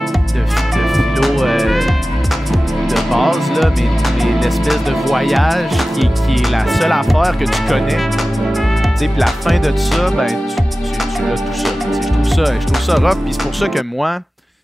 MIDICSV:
0, 0, Header, 1, 6, 480
1, 0, Start_track
1, 0, Key_signature, -1, "minor"
1, 0, Tempo, 434783
1, 879, Time_signature, 4, 2, 24, 8
1, 15245, End_track
2, 0, Start_track
2, 0, Title_t, "Muted trumpet"
2, 0, Program_c, 0, 59
2, 553, Note_on_c, 0, 69, 88
2, 763, Note_off_c, 0, 69, 0
2, 798, Note_on_c, 0, 74, 92
2, 1454, Note_off_c, 0, 74, 0
2, 1597, Note_on_c, 0, 74, 91
2, 1821, Note_off_c, 0, 74, 0
2, 1838, Note_on_c, 0, 72, 99
2, 2236, Note_off_c, 0, 72, 0
2, 7356, Note_on_c, 0, 69, 89
2, 7755, Note_off_c, 0, 69, 0
2, 8239, Note_on_c, 0, 69, 91
2, 8446, Note_off_c, 0, 69, 0
2, 8794, Note_on_c, 0, 64, 93
2, 8897, Note_off_c, 0, 64, 0
2, 8956, Note_on_c, 0, 64, 78
2, 9009, Note_off_c, 0, 64, 0
2, 9443, Note_on_c, 0, 69, 93
2, 9920, Note_off_c, 0, 69, 0
2, 15245, End_track
3, 0, Start_track
3, 0, Title_t, "Upright piano"
3, 0, Program_c, 1, 0
3, 0, Control_c, 1, 64, 127
3, 0, Note_on_c, 1, 53, 72
3, 0, Note_on_c, 1, 57, 66
3, 0, Note_on_c, 1, 60, 64
3, 0, Note_on_c, 1, 64, 81
3, 814, Note_off_c, 1, 53, 0
3, 830, Note_on_c, 1, 53, 83
3, 846, Note_off_c, 1, 57, 0
3, 862, Note_on_c, 1, 57, 75
3, 867, Note_off_c, 1, 60, 0
3, 883, Note_off_c, 1, 64, 0
3, 891, Note_on_c, 1, 60, 73
3, 919, Note_on_c, 1, 64, 92
3, 1536, Note_off_c, 1, 53, 0
3, 1552, Note_on_c, 1, 53, 74
3, 1569, Note_off_c, 1, 57, 0
3, 1585, Note_off_c, 1, 60, 0
3, 1586, Note_on_c, 1, 57, 65
3, 1599, Note_off_c, 1, 64, 0
3, 1613, Note_on_c, 1, 60, 69
3, 1643, Note_on_c, 1, 64, 80
3, 2738, Note_off_c, 1, 53, 0
3, 2755, Note_on_c, 1, 53, 84
3, 2767, Note_off_c, 1, 57, 0
3, 2784, Note_on_c, 1, 57, 79
3, 2786, Note_off_c, 1, 60, 0
3, 2801, Note_off_c, 1, 64, 0
3, 2812, Note_on_c, 1, 60, 78
3, 2842, Note_on_c, 1, 64, 88
3, 3460, Note_off_c, 1, 53, 0
3, 3476, Note_on_c, 1, 53, 75
3, 3489, Note_off_c, 1, 57, 0
3, 3505, Note_on_c, 1, 57, 69
3, 3506, Note_off_c, 1, 60, 0
3, 3521, Note_off_c, 1, 64, 0
3, 3537, Note_on_c, 1, 60, 70
3, 3565, Note_on_c, 1, 64, 82
3, 4660, Note_off_c, 1, 53, 0
3, 4677, Note_on_c, 1, 53, 82
3, 4690, Note_off_c, 1, 57, 0
3, 4707, Note_on_c, 1, 57, 77
3, 4708, Note_off_c, 1, 60, 0
3, 4722, Note_off_c, 1, 64, 0
3, 4735, Note_on_c, 1, 60, 80
3, 4766, Note_on_c, 1, 64, 95
3, 5385, Note_off_c, 1, 53, 0
3, 5402, Note_on_c, 1, 53, 76
3, 5413, Note_off_c, 1, 57, 0
3, 5427, Note_off_c, 1, 60, 0
3, 5431, Note_on_c, 1, 57, 70
3, 5443, Note_off_c, 1, 64, 0
3, 5460, Note_on_c, 1, 60, 71
3, 5491, Note_on_c, 1, 64, 82
3, 6266, Note_off_c, 1, 53, 0
3, 6281, Note_off_c, 1, 57, 0
3, 6296, Note_off_c, 1, 60, 0
3, 6299, Note_on_c, 1, 53, 94
3, 6311, Note_off_c, 1, 64, 0
3, 6314, Note_on_c, 1, 57, 90
3, 6328, Note_on_c, 1, 60, 87
3, 6344, Note_on_c, 1, 64, 102
3, 6596, Note_on_c, 1, 55, 82
3, 6606, Note_off_c, 1, 57, 0
3, 6611, Note_off_c, 1, 53, 0
3, 6623, Note_on_c, 1, 57, 74
3, 6625, Note_off_c, 1, 60, 0
3, 6633, Note_off_c, 1, 64, 0
3, 6653, Control_c, 1, 64, 0
3, 6654, Note_on_c, 1, 61, 77
3, 6684, Note_on_c, 1, 64, 92
3, 6867, Control_c, 1, 64, 127
3, 7297, Note_off_c, 1, 55, 0
3, 7313, Note_on_c, 1, 55, 75
3, 7328, Note_off_c, 1, 57, 0
3, 7345, Note_on_c, 1, 57, 71
3, 7347, Note_off_c, 1, 61, 0
3, 7362, Note_off_c, 1, 64, 0
3, 7371, Note_on_c, 1, 61, 69
3, 7404, Note_on_c, 1, 64, 80
3, 8500, Note_off_c, 1, 55, 0
3, 8516, Note_on_c, 1, 55, 83
3, 8527, Note_off_c, 1, 57, 0
3, 8544, Note_on_c, 1, 57, 75
3, 8545, Note_off_c, 1, 61, 0
3, 8562, Note_off_c, 1, 64, 0
3, 8572, Note_on_c, 1, 61, 78
3, 8604, Note_on_c, 1, 64, 91
3, 9221, Note_off_c, 1, 55, 0
3, 9238, Note_on_c, 1, 55, 76
3, 9251, Note_off_c, 1, 57, 0
3, 9266, Note_off_c, 1, 61, 0
3, 9268, Note_on_c, 1, 57, 70
3, 9282, Note_off_c, 1, 64, 0
3, 9297, Note_on_c, 1, 61, 67
3, 9326, Note_on_c, 1, 64, 82
3, 10420, Note_off_c, 1, 55, 0
3, 10436, Note_on_c, 1, 55, 85
3, 10454, Note_off_c, 1, 57, 0
3, 10465, Note_on_c, 1, 58, 75
3, 10468, Note_off_c, 1, 61, 0
3, 10483, Note_off_c, 1, 64, 0
3, 10491, Control_c, 1, 64, 0
3, 10494, Note_on_c, 1, 62, 79
3, 10526, Note_on_c, 1, 67, 91
3, 10720, Control_c, 1, 64, 127
3, 11141, Note_off_c, 1, 55, 0
3, 11158, Note_on_c, 1, 55, 73
3, 11169, Note_off_c, 1, 58, 0
3, 11186, Note_on_c, 1, 58, 70
3, 11187, Note_off_c, 1, 62, 0
3, 11203, Note_off_c, 1, 67, 0
3, 11215, Note_on_c, 1, 62, 72
3, 11245, Note_on_c, 1, 67, 83
3, 12338, Note_off_c, 1, 55, 0
3, 12354, Note_on_c, 1, 55, 82
3, 12370, Note_off_c, 1, 58, 0
3, 12386, Note_on_c, 1, 58, 78
3, 12387, Note_off_c, 1, 62, 0
3, 12402, Note_off_c, 1, 67, 0
3, 12416, Note_on_c, 1, 62, 78
3, 12443, Note_on_c, 1, 67, 95
3, 13060, Note_off_c, 1, 55, 0
3, 13076, Note_on_c, 1, 55, 79
3, 13089, Note_off_c, 1, 58, 0
3, 13106, Note_on_c, 1, 58, 67
3, 13108, Note_off_c, 1, 62, 0
3, 13121, Note_off_c, 1, 67, 0
3, 13134, Note_on_c, 1, 62, 70
3, 13163, Note_on_c, 1, 67, 85
3, 14270, Note_on_c, 1, 53, 77
3, 14278, Note_off_c, 1, 55, 0
3, 14293, Note_off_c, 1, 58, 0
3, 14301, Note_on_c, 1, 57, 73
3, 14307, Note_off_c, 1, 62, 0
3, 14321, Note_off_c, 1, 67, 0
3, 14332, Control_c, 1, 64, 0
3, 14332, Note_on_c, 1, 60, 68
3, 14361, Note_on_c, 1, 64, 85
3, 14513, Control_c, 1, 64, 127
3, 14977, Note_off_c, 1, 53, 0
3, 14994, Note_on_c, 1, 53, 69
3, 15008, Note_off_c, 1, 57, 0
3, 15025, Note_on_c, 1, 57, 63
3, 15026, Note_off_c, 1, 60, 0
3, 15040, Note_off_c, 1, 64, 0
3, 15050, Note_on_c, 1, 60, 62
3, 15083, Note_on_c, 1, 64, 75
3, 15245, Note_off_c, 1, 53, 0
3, 15245, Note_off_c, 1, 57, 0
3, 15245, Note_off_c, 1, 60, 0
3, 15245, Note_off_c, 1, 64, 0
3, 15245, End_track
4, 0, Start_track
4, 0, Title_t, "String section"
4, 0, Program_c, 2, 48
4, 0, Note_on_c, 2, 50, 88
4, 0, Note_on_c, 2, 57, 78
4, 0, Note_on_c, 2, 60, 82
4, 0, Note_on_c, 2, 64, 92
4, 623, Note_on_c, 2, 53, 92
4, 6641, Note_off_c, 2, 53, 0
4, 6645, Note_off_c, 2, 50, 0
4, 6645, Note_off_c, 2, 60, 0
4, 6647, Note_on_c, 2, 45, 94
4, 6916, Note_on_c, 2, 61, 78
4, 7976, Note_on_c, 2, 67, 80
4, 10481, Note_on_c, 2, 58, 81
4, 10482, Note_off_c, 2, 61, 0
4, 10483, Note_off_c, 2, 45, 0
4, 10485, Note_off_c, 2, 57, 0
4, 10978, Note_on_c, 2, 62, 83
4, 11145, Note_off_c, 2, 64, 0
4, 14317, Note_on_c, 2, 50, 87
4, 14320, Note_off_c, 2, 58, 0
4, 14530, Note_on_c, 2, 57, 73
4, 14685, Note_on_c, 2, 53, 76
4, 14810, Note_on_c, 2, 60, 67
4, 15245, Note_off_c, 2, 50, 0
4, 15245, Note_off_c, 2, 53, 0
4, 15245, Note_off_c, 2, 57, 0
4, 15245, Note_off_c, 2, 60, 0
4, 15245, Note_off_c, 2, 62, 0
4, 15245, Note_off_c, 2, 67, 0
4, 15245, End_track
5, 0, Start_track
5, 0, Title_t, "808-style bass"
5, 0, Program_c, 3, 38
5, 157, Note_on_c, 3, 33, 105
5, 1594, Note_on_c, 3, 26, 84
5, 1610, Note_off_c, 3, 33, 0
5, 1823, Note_off_c, 3, 26, 0
5, 1836, Note_on_c, 3, 28, 84
5, 2320, Note_on_c, 3, 36, 91
5, 2336, Note_off_c, 3, 28, 0
5, 2565, Note_on_c, 3, 33, 81
5, 2581, Note_off_c, 3, 36, 0
5, 2789, Note_off_c, 3, 33, 0
5, 2799, Note_on_c, 3, 26, 99
5, 3509, Note_off_c, 3, 26, 0
5, 4001, Note_on_c, 3, 33, 110
5, 5442, Note_on_c, 3, 26, 84
5, 5458, Note_off_c, 3, 33, 0
5, 5920, Note_on_c, 3, 29, 91
5, 5937, Note_off_c, 3, 26, 0
5, 6083, Note_on_c, 3, 26, 84
5, 6099, Note_off_c, 3, 29, 0
5, 6540, Note_off_c, 3, 26, 0
5, 6639, Note_on_c, 3, 33, 103
5, 7348, Note_off_c, 3, 33, 0
5, 7839, Note_on_c, 3, 28, 102
5, 9280, Note_on_c, 3, 33, 87
5, 9297, Note_off_c, 3, 28, 0
5, 9507, Note_off_c, 3, 33, 0
5, 9525, Note_on_c, 3, 33, 80
5, 10002, Note_on_c, 3, 31, 97
5, 10019, Note_off_c, 3, 33, 0
5, 10243, Note_on_c, 3, 28, 81
5, 10260, Note_off_c, 3, 31, 0
5, 10468, Note_off_c, 3, 28, 0
5, 10480, Note_on_c, 3, 31, 103
5, 11189, Note_off_c, 3, 31, 0
5, 11677, Note_on_c, 3, 26, 107
5, 13119, Note_on_c, 3, 31, 86
5, 13135, Note_off_c, 3, 26, 0
5, 13346, Note_off_c, 3, 31, 0
5, 13357, Note_on_c, 3, 33, 84
5, 13836, Note_on_c, 3, 29, 93
5, 13853, Note_off_c, 3, 33, 0
5, 14071, Note_on_c, 3, 38, 83
5, 14088, Note_off_c, 3, 29, 0
5, 14302, Note_off_c, 3, 38, 0
5, 14316, Note_on_c, 3, 26, 98
5, 15027, Note_off_c, 3, 26, 0
5, 15245, End_track
6, 0, Start_track
6, 0, Title_t, "Drums"
6, 78, Note_on_c, 9, 82, 31
6, 158, Note_on_c, 9, 36, 103
6, 160, Note_on_c, 9, 77, 67
6, 189, Note_off_c, 9, 82, 0
6, 268, Note_off_c, 9, 36, 0
6, 270, Note_off_c, 9, 77, 0
6, 313, Note_on_c, 9, 82, 59
6, 423, Note_off_c, 9, 82, 0
6, 555, Note_on_c, 9, 82, 47
6, 636, Note_on_c, 9, 39, 109
6, 665, Note_off_c, 9, 82, 0
6, 746, Note_off_c, 9, 39, 0
6, 794, Note_on_c, 9, 77, 68
6, 794, Note_on_c, 9, 82, 57
6, 904, Note_off_c, 9, 77, 0
6, 904, Note_off_c, 9, 82, 0
6, 1036, Note_on_c, 9, 82, 45
6, 1146, Note_off_c, 9, 82, 0
6, 1280, Note_on_c, 9, 82, 58
6, 1363, Note_on_c, 9, 39, 106
6, 1390, Note_off_c, 9, 82, 0
6, 1473, Note_off_c, 9, 39, 0
6, 1521, Note_on_c, 9, 82, 32
6, 1631, Note_off_c, 9, 82, 0
6, 1757, Note_on_c, 9, 82, 56
6, 1868, Note_off_c, 9, 82, 0
6, 1999, Note_on_c, 9, 82, 32
6, 2078, Note_on_c, 9, 36, 108
6, 2079, Note_on_c, 9, 77, 66
6, 2109, Note_off_c, 9, 82, 0
6, 2189, Note_off_c, 9, 36, 0
6, 2189, Note_off_c, 9, 77, 0
6, 2238, Note_on_c, 9, 82, 59
6, 2348, Note_off_c, 9, 82, 0
6, 2476, Note_on_c, 9, 36, 65
6, 2477, Note_on_c, 9, 82, 48
6, 2561, Note_on_c, 9, 39, 106
6, 2561, Note_on_c, 9, 77, 37
6, 2586, Note_off_c, 9, 36, 0
6, 2588, Note_off_c, 9, 82, 0
6, 2671, Note_off_c, 9, 39, 0
6, 2671, Note_off_c, 9, 77, 0
6, 2719, Note_on_c, 9, 82, 58
6, 2799, Note_on_c, 9, 36, 121
6, 2829, Note_off_c, 9, 82, 0
6, 2909, Note_off_c, 9, 36, 0
6, 2955, Note_on_c, 9, 82, 47
6, 3065, Note_off_c, 9, 82, 0
6, 3195, Note_on_c, 9, 82, 60
6, 3279, Note_on_c, 9, 39, 108
6, 3305, Note_off_c, 9, 82, 0
6, 3390, Note_off_c, 9, 39, 0
6, 3437, Note_on_c, 9, 82, 31
6, 3547, Note_off_c, 9, 82, 0
6, 3676, Note_on_c, 9, 82, 58
6, 3786, Note_off_c, 9, 82, 0
6, 3917, Note_on_c, 9, 82, 31
6, 3999, Note_on_c, 9, 77, 62
6, 4000, Note_on_c, 9, 36, 113
6, 4028, Note_off_c, 9, 82, 0
6, 4109, Note_off_c, 9, 77, 0
6, 4111, Note_off_c, 9, 36, 0
6, 4155, Note_on_c, 9, 82, 60
6, 4266, Note_off_c, 9, 82, 0
6, 4398, Note_on_c, 9, 82, 47
6, 4477, Note_on_c, 9, 39, 111
6, 4508, Note_off_c, 9, 82, 0
6, 4587, Note_off_c, 9, 39, 0
6, 4635, Note_on_c, 9, 77, 66
6, 4635, Note_on_c, 9, 82, 59
6, 4745, Note_off_c, 9, 77, 0
6, 4745, Note_off_c, 9, 82, 0
6, 4879, Note_on_c, 9, 82, 44
6, 4990, Note_off_c, 9, 82, 0
6, 5119, Note_on_c, 9, 82, 55
6, 5200, Note_on_c, 9, 39, 112
6, 5230, Note_off_c, 9, 82, 0
6, 5310, Note_off_c, 9, 39, 0
6, 5359, Note_on_c, 9, 77, 56
6, 5359, Note_on_c, 9, 82, 29
6, 5469, Note_off_c, 9, 77, 0
6, 5469, Note_off_c, 9, 82, 0
6, 5597, Note_on_c, 9, 82, 55
6, 5707, Note_off_c, 9, 82, 0
6, 5836, Note_on_c, 9, 82, 31
6, 5920, Note_on_c, 9, 36, 107
6, 5922, Note_on_c, 9, 77, 62
6, 5946, Note_off_c, 9, 82, 0
6, 6030, Note_off_c, 9, 36, 0
6, 6032, Note_off_c, 9, 77, 0
6, 6080, Note_on_c, 9, 82, 58
6, 6190, Note_off_c, 9, 82, 0
6, 6317, Note_on_c, 9, 36, 65
6, 6321, Note_on_c, 9, 77, 35
6, 6321, Note_on_c, 9, 82, 46
6, 6402, Note_off_c, 9, 77, 0
6, 6402, Note_on_c, 9, 39, 115
6, 6402, Note_on_c, 9, 77, 34
6, 6427, Note_off_c, 9, 36, 0
6, 6432, Note_off_c, 9, 82, 0
6, 6513, Note_off_c, 9, 39, 0
6, 6513, Note_off_c, 9, 77, 0
6, 6559, Note_on_c, 9, 82, 57
6, 6639, Note_on_c, 9, 36, 115
6, 6669, Note_off_c, 9, 82, 0
6, 6749, Note_off_c, 9, 36, 0
6, 6799, Note_on_c, 9, 82, 42
6, 6910, Note_off_c, 9, 82, 0
6, 7036, Note_on_c, 9, 82, 57
6, 7121, Note_on_c, 9, 39, 103
6, 7147, Note_off_c, 9, 82, 0
6, 7232, Note_off_c, 9, 39, 0
6, 7278, Note_on_c, 9, 82, 29
6, 7388, Note_off_c, 9, 82, 0
6, 7516, Note_on_c, 9, 82, 56
6, 7627, Note_off_c, 9, 82, 0
6, 7759, Note_on_c, 9, 82, 29
6, 7839, Note_on_c, 9, 36, 106
6, 7841, Note_on_c, 9, 77, 66
6, 7869, Note_off_c, 9, 82, 0
6, 7949, Note_off_c, 9, 36, 0
6, 7951, Note_off_c, 9, 77, 0
6, 8000, Note_on_c, 9, 82, 57
6, 8111, Note_off_c, 9, 82, 0
6, 8237, Note_on_c, 9, 82, 43
6, 8319, Note_on_c, 9, 39, 110
6, 8348, Note_off_c, 9, 82, 0
6, 8430, Note_off_c, 9, 39, 0
6, 8480, Note_on_c, 9, 77, 63
6, 8480, Note_on_c, 9, 82, 56
6, 8590, Note_off_c, 9, 77, 0
6, 8590, Note_off_c, 9, 82, 0
6, 8721, Note_on_c, 9, 82, 45
6, 8831, Note_off_c, 9, 82, 0
6, 8964, Note_on_c, 9, 82, 55
6, 9045, Note_on_c, 9, 39, 102
6, 9074, Note_off_c, 9, 82, 0
6, 9155, Note_off_c, 9, 39, 0
6, 9202, Note_on_c, 9, 82, 29
6, 9313, Note_off_c, 9, 82, 0
6, 9438, Note_on_c, 9, 82, 54
6, 9548, Note_off_c, 9, 82, 0
6, 9679, Note_on_c, 9, 82, 29
6, 9759, Note_on_c, 9, 77, 66
6, 9760, Note_on_c, 9, 36, 102
6, 9789, Note_off_c, 9, 82, 0
6, 9869, Note_off_c, 9, 77, 0
6, 9871, Note_off_c, 9, 36, 0
6, 9916, Note_on_c, 9, 82, 57
6, 10026, Note_off_c, 9, 82, 0
6, 10157, Note_on_c, 9, 36, 61
6, 10160, Note_on_c, 9, 82, 43
6, 10240, Note_on_c, 9, 39, 104
6, 10240, Note_on_c, 9, 77, 37
6, 10267, Note_off_c, 9, 36, 0
6, 10271, Note_off_c, 9, 82, 0
6, 10351, Note_off_c, 9, 39, 0
6, 10351, Note_off_c, 9, 77, 0
6, 10396, Note_on_c, 9, 82, 53
6, 10479, Note_on_c, 9, 36, 116
6, 10506, Note_off_c, 9, 82, 0
6, 10590, Note_off_c, 9, 36, 0
6, 10637, Note_on_c, 9, 82, 46
6, 10747, Note_off_c, 9, 82, 0
6, 10875, Note_on_c, 9, 82, 57
6, 10956, Note_on_c, 9, 39, 102
6, 10986, Note_off_c, 9, 82, 0
6, 11066, Note_off_c, 9, 39, 0
6, 11116, Note_on_c, 9, 82, 30
6, 11227, Note_off_c, 9, 82, 0
6, 11354, Note_on_c, 9, 82, 55
6, 11464, Note_off_c, 9, 82, 0
6, 11590, Note_on_c, 9, 82, 29
6, 11673, Note_on_c, 9, 77, 71
6, 11678, Note_on_c, 9, 36, 101
6, 11701, Note_off_c, 9, 82, 0
6, 11784, Note_off_c, 9, 77, 0
6, 11788, Note_off_c, 9, 36, 0
6, 11831, Note_on_c, 9, 82, 57
6, 11942, Note_off_c, 9, 82, 0
6, 12072, Note_on_c, 9, 82, 44
6, 12153, Note_on_c, 9, 39, 102
6, 12183, Note_off_c, 9, 82, 0
6, 12264, Note_off_c, 9, 39, 0
6, 12312, Note_on_c, 9, 77, 70
6, 12312, Note_on_c, 9, 82, 54
6, 12423, Note_off_c, 9, 77, 0
6, 12423, Note_off_c, 9, 82, 0
6, 12551, Note_on_c, 9, 82, 47
6, 12662, Note_off_c, 9, 82, 0
6, 12793, Note_on_c, 9, 82, 58
6, 12873, Note_on_c, 9, 39, 100
6, 12903, Note_off_c, 9, 82, 0
6, 12983, Note_off_c, 9, 39, 0
6, 13033, Note_on_c, 9, 77, 67
6, 13033, Note_on_c, 9, 82, 32
6, 13144, Note_off_c, 9, 77, 0
6, 13144, Note_off_c, 9, 82, 0
6, 13272, Note_on_c, 9, 82, 60
6, 13382, Note_off_c, 9, 82, 0
6, 13513, Note_on_c, 9, 82, 32
6, 13595, Note_on_c, 9, 77, 72
6, 13596, Note_on_c, 9, 36, 103
6, 13623, Note_off_c, 9, 82, 0
6, 13706, Note_off_c, 9, 36, 0
6, 13706, Note_off_c, 9, 77, 0
6, 13754, Note_on_c, 9, 82, 63
6, 13864, Note_off_c, 9, 82, 0
6, 13994, Note_on_c, 9, 36, 61
6, 13994, Note_on_c, 9, 82, 46
6, 14078, Note_on_c, 9, 39, 103
6, 14078, Note_on_c, 9, 77, 39
6, 14104, Note_off_c, 9, 36, 0
6, 14104, Note_off_c, 9, 82, 0
6, 14188, Note_off_c, 9, 39, 0
6, 14188, Note_off_c, 9, 77, 0
6, 14236, Note_on_c, 9, 82, 59
6, 14316, Note_on_c, 9, 36, 107
6, 14346, Note_off_c, 9, 82, 0
6, 14426, Note_off_c, 9, 36, 0
6, 14474, Note_on_c, 9, 82, 45
6, 14585, Note_off_c, 9, 82, 0
6, 14714, Note_on_c, 9, 82, 57
6, 14798, Note_on_c, 9, 39, 95
6, 14825, Note_off_c, 9, 82, 0
6, 14909, Note_off_c, 9, 39, 0
6, 15196, Note_on_c, 9, 82, 54
6, 15245, Note_off_c, 9, 82, 0
6, 15245, End_track
0, 0, End_of_file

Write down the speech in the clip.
de, de philo... euh, de base, là, mais, l'espèce de voyage qui, est- qui est la seule affaire que tu connais. Tu sais, puis la fin de tout ça, ben, tu, tu, tu l'as tout seul. Tu je trouve ça, je trouve ça rough, puis c'est pour ça que moi,